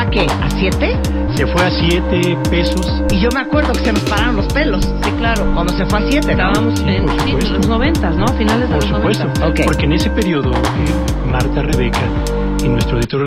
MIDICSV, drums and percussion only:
0, 0, Header, 1, 2, 480
1, 0, Start_track
1, 0, Key_signature, -2, "minor"
1, 0, Tempo, 431655
1, 802, Time_signature, 4, 2, 24, 8
1, 14510, End_track
2, 0, Start_track
2, 0, Title_t, "Drums"
2, 202, Note_on_c, 9, 39, 69
2, 313, Note_off_c, 9, 39, 0
2, 322, Note_on_c, 9, 39, 118
2, 323, Note_on_c, 9, 42, 86
2, 433, Note_off_c, 9, 39, 0
2, 434, Note_off_c, 9, 42, 0
2, 562, Note_on_c, 9, 42, 87
2, 673, Note_off_c, 9, 42, 0
2, 802, Note_on_c, 9, 42, 83
2, 913, Note_off_c, 9, 42, 0
2, 1162, Note_on_c, 9, 42, 76
2, 1273, Note_off_c, 9, 42, 0
2, 1523, Note_on_c, 9, 42, 76
2, 1634, Note_off_c, 9, 42, 0
2, 1761, Note_on_c, 9, 42, 81
2, 1762, Note_on_c, 9, 39, 111
2, 1873, Note_off_c, 9, 39, 0
2, 1873, Note_off_c, 9, 42, 0
2, 2121, Note_on_c, 9, 42, 80
2, 2232, Note_off_c, 9, 42, 0
2, 2482, Note_on_c, 9, 42, 87
2, 2594, Note_off_c, 9, 42, 0
2, 2722, Note_on_c, 9, 42, 81
2, 2833, Note_off_c, 9, 42, 0
2, 2963, Note_on_c, 9, 42, 40
2, 3023, Note_off_c, 9, 42, 0
2, 3023, Note_on_c, 9, 42, 48
2, 3082, Note_off_c, 9, 42, 0
2, 3082, Note_on_c, 9, 42, 59
2, 3142, Note_off_c, 9, 42, 0
2, 3142, Note_on_c, 9, 42, 66
2, 3253, Note_off_c, 9, 42, 0
2, 3443, Note_on_c, 9, 42, 84
2, 3554, Note_off_c, 9, 42, 0
2, 3681, Note_on_c, 9, 42, 84
2, 3793, Note_off_c, 9, 42, 0
2, 4042, Note_on_c, 9, 39, 68
2, 4153, Note_off_c, 9, 39, 0
2, 4162, Note_on_c, 9, 38, 61
2, 4163, Note_on_c, 9, 42, 81
2, 4273, Note_off_c, 9, 38, 0
2, 4274, Note_off_c, 9, 42, 0
2, 4282, Note_on_c, 9, 38, 60
2, 4393, Note_off_c, 9, 38, 0
2, 4401, Note_on_c, 9, 38, 93
2, 4401, Note_on_c, 9, 46, 63
2, 4512, Note_off_c, 9, 38, 0
2, 4513, Note_off_c, 9, 46, 0
2, 4521, Note_on_c, 9, 38, 89
2, 4632, Note_off_c, 9, 38, 0
2, 4641, Note_on_c, 9, 42, 81
2, 4752, Note_off_c, 9, 42, 0
2, 5001, Note_on_c, 9, 42, 78
2, 5112, Note_off_c, 9, 42, 0
2, 5362, Note_on_c, 9, 42, 75
2, 5473, Note_off_c, 9, 42, 0
2, 5602, Note_on_c, 9, 39, 112
2, 5602, Note_on_c, 9, 42, 82
2, 5713, Note_off_c, 9, 39, 0
2, 5713, Note_off_c, 9, 42, 0
2, 5960, Note_on_c, 9, 42, 79
2, 6072, Note_off_c, 9, 42, 0
2, 6321, Note_on_c, 9, 42, 89
2, 6433, Note_off_c, 9, 42, 0
2, 6561, Note_on_c, 9, 42, 81
2, 6672, Note_off_c, 9, 42, 0
2, 6800, Note_on_c, 9, 42, 62
2, 6911, Note_off_c, 9, 42, 0
2, 6920, Note_on_c, 9, 42, 73
2, 7031, Note_off_c, 9, 42, 0
2, 7281, Note_on_c, 9, 42, 83
2, 7392, Note_off_c, 9, 42, 0
2, 7521, Note_on_c, 9, 42, 81
2, 7632, Note_off_c, 9, 42, 0
2, 7881, Note_on_c, 9, 39, 67
2, 7992, Note_off_c, 9, 39, 0
2, 8001, Note_on_c, 9, 39, 119
2, 8002, Note_on_c, 9, 42, 86
2, 8113, Note_off_c, 9, 39, 0
2, 8113, Note_off_c, 9, 42, 0
2, 8241, Note_on_c, 9, 42, 86
2, 8352, Note_off_c, 9, 42, 0
2, 8481, Note_on_c, 9, 42, 79
2, 8592, Note_off_c, 9, 42, 0
2, 8841, Note_on_c, 9, 42, 77
2, 8952, Note_off_c, 9, 42, 0
2, 9202, Note_on_c, 9, 42, 76
2, 9313, Note_off_c, 9, 42, 0
2, 9441, Note_on_c, 9, 39, 116
2, 9441, Note_on_c, 9, 42, 82
2, 9552, Note_off_c, 9, 42, 0
2, 9553, Note_off_c, 9, 39, 0
2, 9801, Note_on_c, 9, 42, 82
2, 9912, Note_off_c, 9, 42, 0
2, 10162, Note_on_c, 9, 42, 86
2, 10273, Note_off_c, 9, 42, 0
2, 10402, Note_on_c, 9, 42, 80
2, 10513, Note_off_c, 9, 42, 0
2, 10641, Note_on_c, 9, 42, 39
2, 10702, Note_off_c, 9, 42, 0
2, 10702, Note_on_c, 9, 42, 49
2, 10761, Note_off_c, 9, 42, 0
2, 10761, Note_on_c, 9, 42, 57
2, 10822, Note_off_c, 9, 42, 0
2, 10822, Note_on_c, 9, 42, 68
2, 10933, Note_off_c, 9, 42, 0
2, 11122, Note_on_c, 9, 42, 81
2, 11234, Note_off_c, 9, 42, 0
2, 11362, Note_on_c, 9, 42, 87
2, 11473, Note_off_c, 9, 42, 0
2, 11722, Note_on_c, 9, 39, 68
2, 11833, Note_off_c, 9, 39, 0
2, 11842, Note_on_c, 9, 39, 121
2, 11843, Note_on_c, 9, 42, 84
2, 11954, Note_off_c, 9, 39, 0
2, 11954, Note_off_c, 9, 42, 0
2, 12082, Note_on_c, 9, 46, 60
2, 12193, Note_off_c, 9, 46, 0
2, 12321, Note_on_c, 9, 42, 78
2, 12432, Note_off_c, 9, 42, 0
2, 12681, Note_on_c, 9, 42, 75
2, 12792, Note_off_c, 9, 42, 0
2, 13042, Note_on_c, 9, 42, 76
2, 13153, Note_off_c, 9, 42, 0
2, 13282, Note_on_c, 9, 39, 113
2, 13282, Note_on_c, 9, 42, 84
2, 13393, Note_off_c, 9, 39, 0
2, 13393, Note_off_c, 9, 42, 0
2, 13641, Note_on_c, 9, 42, 84
2, 13752, Note_off_c, 9, 42, 0
2, 14003, Note_on_c, 9, 42, 86
2, 14114, Note_off_c, 9, 42, 0
2, 14242, Note_on_c, 9, 42, 81
2, 14354, Note_off_c, 9, 42, 0
2, 14510, End_track
0, 0, End_of_file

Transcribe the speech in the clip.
a qué? ¿A siete? Se fue a siete pesos. Y yo me acuerdo que se nos pararon los pelos. Sí, claro. Cuando se fue a siete, ¿no? Estábamos Sí, en por sí, supuesto. los noventas, ¿no? Finales de Por los supuesto, noventas. Ok. porque en ese periodo, eh, Marta Rebeca y nuestro editor